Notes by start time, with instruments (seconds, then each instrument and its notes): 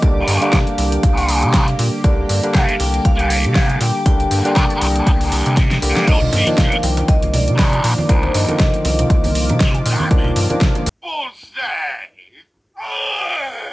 Already playing: analog synth pad A#3 G4 D6
0.02 analog synth bass C2, tine electric piano D3 G3 A#3 D4, vibraphone D5, kick, closed hi-hat
0.28 analog synth bass G2, vibraphone F5, open hi-hat
0.41 tine electric piano D3 G3 A#3 D4, closed hi-hat
0.53 analog synth bass C3, kick, snare, closed hi-hat
0.67 closed hi-hat
0.78 analog synth bass C2, open hi-hat
0.92 closed hi-hat
1.03 analog synth bass C2, kick, closed hi-hat
1.17 open hi-hat
1.28 open hi-hat
1.43 analog synth bass C3, closed hi-hat
1.54 kick, snare, closed hi-hat
1.68 closed hi-hat
1.79 analog synth bass A#2, open hi-hat
2.04 analog synth bass C2, tine electric piano D3 G3 A#3 D4, vibraphone D5, kick, closed hi-hat
2.29 analog synth bass G2, open hi-hat
2.43 tine electric piano D3 G3 A#3 D4, closed hi-hat
2.54 analog synth bass C3, vibraphone F5, kick, snare, closed hi-hat
2.69 closed hi-hat
2.80 analog synth bass C2, vibraphone G5, open hi-hat
2.94 closed hi-hat
3.05 analog synth bass C2, vibraphone F5, kick, closed hi-hat
3.19 closed hi-hat
3.30 open hi-hat
3.44 analog synth bass C3, closed hi-hat
3.55 kick, snare, open hi-hat
3.70 closed hi-hat
3.81 analog synth bass A#2, vibraphone G5, open hi-hat
4.06 analog synth bass C2, tine electric piano D3 G3 A#3 D4, vibraphone G5, kick, closed hi-hat
4.20 closed hi-hat
4.31 analog synth bass G2, open hi-hat
4.45 tine electric piano D3 G3 A#3 D4, closed hi-hat
4.56 analog synth bass C3, kick, snare, closed hi-hat
4.70 closed hi-hat
4.81 analog synth bass C2, open hi-hat
4.96 closed hi-hat
5.07 analog synth bass C2, kick, closed hi-hat
5.21 open hi-hat
5.32 analog synth bass C2, open hi-hat
5.46 analog synth bass C3, closed hi-hat
5.57 kick, snare, closed hi-hat
5.71 snare, closed hi-hat
5.82 analog synth bass C2, tine electric piano D3 G3 A#3 G4, open hi-hat
5.96 snare, closed hi-hat
6.07 analog synth bass C2, tine electric piano F3 A#3, analog synth pad F3 A#3 F4 D6, vibraphone D#5, kick, closed hi-hat, crash, muted conga
6.22 low conga
6.33 analog synth bass G2, open hi-hat, muted conga
6.46 tine electric piano D#3 F3 A#3 D4, closed hi-hat, high conga
6.58 analog synth bass C3, vibraphone F5, kick, snare, closed hi-hat
6.72 closed hi-hat, muted conga
6.83 analog synth bass C2, vibraphone G5, open hi-hat, high conga
6.97 closed hi-hat, muted conga
7.08 analog synth bass C2, vibraphone D#5, kick, closed hi-hat
7.22 closed hi-hat, high conga
7.34 vibraphone D5, open hi-hat, muted conga, low conga
7.48 analog synth bass C3, closed hi-hat
7.59 kick, snare, open hi-hat, muted conga, high conga
7.73 closed hi-hat
7.84 analog synth bass A#2, open hi-hat
7.98 muted conga, high conga
8.09 analog synth bass C2, tine electric piano D#3 F3 A#3 D4, vibraphone C5, kick, closed hi-hat
8.23 muted conga
8.34 analog synth bass G2, vibraphone D#5, open hi-hat
8.48 tine electric piano D3 D#3 F3 A#3, closed hi-hat, high conga
8.59 analog synth bass C3, kick, snare, closed hi-hat, muted conga
8.74 closed hi-hat
8.85 analog synth bass C2, open hi-hat, muted conga
8.99 closed hi-hat, low conga
9.10 analog synth bass C2, kick, closed hi-hat
9.24 open hi-hat, muted conga, high conga
9.35 open hi-hat
9.49 analog synth bass C3, closed hi-hat, muted conga
9.60 kick, snare, closed hi-hat, high conga
9.75 closed hi-hat
9.86 analog synth bass A#2, open hi-hat, muted conga
10.00 high conga
10.11 analog synth bass C2, tine electric piano D#3 F3 A#3 D4, kick, closed hi-hat, muted conga
10.24 low conga
10.36 analog synth bass G2, open hi-hat
10.50 tine electric piano D#3 F3 A#3 D4, closed hi-hat, muted conga, high conga
10.61 analog synth bass C3, kick, snare, closed hi-hat
10.75 closed hi-hat, muted conga